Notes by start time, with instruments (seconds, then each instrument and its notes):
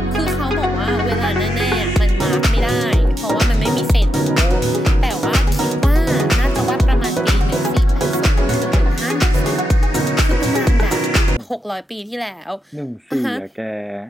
Already playing: analog synth bass F#1, analog synth pad C#3 F#3 B3 E4, riser
0.03 shaker
0.15 synth pluck G#4, shaker
0.27 synth pluck F#4, shaker
0.39 shaker
0.51 synth pluck G#4, shaker
0.63 synth pluck F#4, shaker
0.75 shaker
0.88 synth pluck G#4, shaker
0.99 synth pluck F#4, shaker
1.12 cross-stick, shaker
1.23 synth pluck G#4, shaker
1.36 synth pluck F#4, shaker
1.48 shaker
1.60 synth pluck G#4, shaker
1.72 synth pluck F#4, cross-stick, shaker
1.84 shaker
1.96 analog synth pad D#3 B3 C#4 A#5, synth pluck F#4, kick, closed hi-hat, riser
2.09 closed hi-hat
2.20 felt piano B2 F#3 B3 C#4 D#4 A#4, synth pluck G#4, open hi-hat, high conga
2.33 synth pluck F#4, closed hi-hat
2.44 kick, clap, closed hi-hat, high bongo
2.57 felt piano B2 F#3 B3 C#4 D#4 B4, synth pluck G#4
2.69 synth pluck F#4, open hi-hat, low conga
2.81 closed hi-hat
2.92 felt piano B2 F#3 B3 C#4 D#4 A#4, synth pluck G#4, kick, closed hi-hat, high bongo, high conga
3.05 synth pluck F#4
3.17 open hi-hat
3.29 felt piano B2 F#3 B3 C#4 D#4 A#4, synth pluck G#4, closed hi-hat
3.41 synth pluck F#4, kick, clap, closed hi-hat
3.53 closed hi-hat, high bongo, high conga
3.65 felt piano B2 F#3 B3 C#4 D#4 A#4, synth pluck G#4, open hi-hat
3.78 synth pluck F#4, closed hi-hat
3.90 analog synth pad B4, kick, closed hi-hat
4.02 synth pluck G#4, closed hi-hat, high bongo
4.14 felt piano B2 F#3 B3 C#4 D#4 A#4, synth pluck F#4, open hi-hat, high conga
4.26 closed hi-hat
4.38 synth pluck G#4, kick, clap, closed hi-hat
4.50 felt piano B2 F#3 B3 C#4 D#4 B4, synth pluck F#4, closed hi-hat
4.62 open hi-hat, high bongo, low conga
4.75 synth pluck G#4, closed hi-hat
4.86 felt piano B2 F#3 B3 C#4 D#4 A#4, synth pluck F#4, kick, clap, closed hi-hat, high conga
5.10 synth pluck G#4, open hi-hat, high bongo
5.23 felt piano B2 F#3 B3 C#4 D#4 A#4, synth pluck F#4, closed hi-hat
5.34 kick, clap, closed hi-hat
5.47 synth pluck G#4, closed hi-hat, high conga
5.59 felt piano F#3 B3 C#4 D#4 A#4, synth pluck F#4, open hi-hat
5.71 closed hi-hat, high bongo
5.83 analog synth pad E3 F#4 C#5, synth pluck G#4, kick, closed hi-hat
5.96 synth pluck F#4, closed hi-hat
6.07 felt piano F#3 B3 C#4 E4 B4, open hi-hat, high conga
6.20 synth pluck G#4, closed hi-hat, high bongo
6.31 synth pluck F#4, kick, clap, closed hi-hat
6.44 felt piano F#3 B3 C#4 E4 C#5
6.56 synth pluck G#4, open hi-hat, low conga
6.68 synth pluck F#4, closed hi-hat
6.80 felt piano F#3 B3 C#4 E4 B4, kick, closed hi-hat, high bongo, high conga
6.92 synth pluck G#4
7.04 synth pluck F#4, open hi-hat
7.17 felt piano F#3 B3 C#4 E4 B4, closed hi-hat
7.28 synth pluck G#4, kick, clap, closed hi-hat, high bongo
7.41 synth pluck F#4, closed hi-hat, high conga
7.52 felt piano F#3 B3 C#4 E4 B4, open hi-hat
7.65 synth pluck G#4, closed hi-hat
7.77 synth pluck F#4, kick, closed hi-hat
7.89 closed hi-hat, high bongo
8.01 felt piano F#3 B3 C#4 E4 B4, synth pluck G#4, open hi-hat, high conga
8.13 synth pluck F#4, closed hi-hat
8.25 kick, clap, closed hi-hat
8.37 felt piano F#3 B3 C#4 E4 C#5, synth pluck G#4, closed hi-hat, high bongo
8.49 synth pluck F#4, open hi-hat, low conga
8.62 closed hi-hat
8.73 felt piano F#3 B3 C#4 E4 B4, synth pluck G#4, kick, clap, closed hi-hat, high conga
8.86 synth pluck F#4
8.98 open hi-hat, high bongo
9.10 synth pluck G#4, closed hi-hat
9.21 synth pluck F#4, kick, clap, closed hi-hat
9.34 felt piano F#3 B3 C#4 E4 B4, closed hi-hat, high conga
9.46 synth pluck G#4, open hi-hat, high bongo
9.58 synth pluck F#4, closed hi-hat
9.70 analog synth pad D#3 A#5, kick, closed hi-hat, shaker
9.83 synth pluck G#4, closed hi-hat
9.94 felt piano B2 F#3 B3 C#4 D#4 A#4, synth pluck F#4, open hi-hat, high conga, shaker
10.07 closed hi-hat, shaker
10.18 synth pluck G#4, kick, clap, closed hi-hat, shaker
10.31 felt piano B2 F#3 B3 C#4 D#4 B4, synth pluck F#4, shaker
10.43 open hi-hat, low conga, shaker
10.55 synth pluck G#4, closed hi-hat, shaker
10.66 kick, closed hi-hat, high bongo, high conga, shaker
10.79 synth pluck G#4, cross-stick, shaker
10.91 felt piano B2 F#3 B3 C#4 D#4 A#4, synth pluck F#4, open hi-hat, shaker
11.04 closed hi-hat, shaker
11.15 synth pluck G#4, kick, clap, closed hi-hat, shaker
11.28 felt piano B2 F#3 B3 C#4 D#4 B4, synth pluck F#4, closed hi-hat, high bongo, high conga, shaker